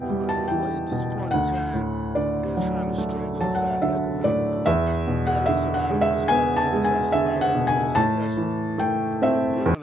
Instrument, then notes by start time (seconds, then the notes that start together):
felt piano
Already playing: E2 B2 E3 G3 B3 E5 F#5 G5
0.10 G3
0.29 A5
0.48 E3 G5
0.92 B2
1.31 D2 F#5
1.74 A2
2.15 D3 D5
2.57 F#3
2.98 A3
3.41 F#3 A5
3.55 F#5
3.82 D3 E5
4.24 A2 D5
4.66 E2 E5
5.08 B2
5.27 F#5
5.46 D3 E5
5.74 F#5
5.91 G#3
6.01 E5
6.28 B3 G#5
6.56 A5
6.73 G#3
6.84 G#5
7.12 D3 E5
7.41 F#5
7.55 B2
7.67 G#5
7.95 A2 A5
8.37 E3
8.78 A3 G5
9.22 C4 E5
9.66 E2